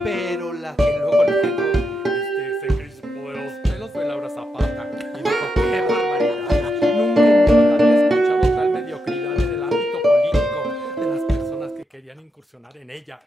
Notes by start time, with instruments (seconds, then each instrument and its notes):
Already playing: steel-string acoustic guitar B3 F4
0.14 steel-string acoustic guitar B3
0.79 steel-string acoustic guitar G3 D5, kick
1.12 steel-string acoustic guitar D5
1.28 steel-string acoustic guitar G4
1.43 steel-string acoustic guitar F4
1.58 steel-string acoustic guitar G4
1.74 steel-string acoustic guitar B3 F4, kick
2.05 steel-string acoustic guitar G4
2.69 steel-string acoustic guitar D3, kick
3.03 steel-string acoustic guitar C4
3.35 steel-string acoustic guitar C4
3.64 steel-string acoustic guitar F#3, kick
3.95 steel-string acoustic guitar D4
4.58 steel-string acoustic guitar D3 C4 D4, kick
4.93 steel-string acoustic guitar C4
5.24 steel-string acoustic guitar F#4 A#4
5.56 steel-string acoustic guitar F#3 F#4 A#4, kick
5.89 steel-string acoustic guitar F#4 A#4
6.20 steel-string acoustic guitar D4 F4
6.49 steel-string acoustic guitar D3 D4 F4, kick
6.82 steel-string acoustic guitar D4 F4
7.16 steel-string acoustic guitar A#3 D4
7.46 steel-string acoustic guitar F#3 A#3 D4, kick
7.79 steel-string acoustic guitar A#3 D4
8.11 steel-string acoustic guitar F#4
8.43 steel-string acoustic guitar D3, kick
8.74 steel-string acoustic guitar C4
9.07 steel-string acoustic guitar F4
9.36 steel-string acoustic guitar F#3, kick
9.71 steel-string acoustic guitar A#4
10.04 steel-string acoustic guitar D5
10.32 steel-string acoustic guitar C3 C5, kick
10.65 steel-string acoustic guitar C4
10.97 steel-string acoustic guitar E4
11.29 steel-string acoustic guitar G3, kick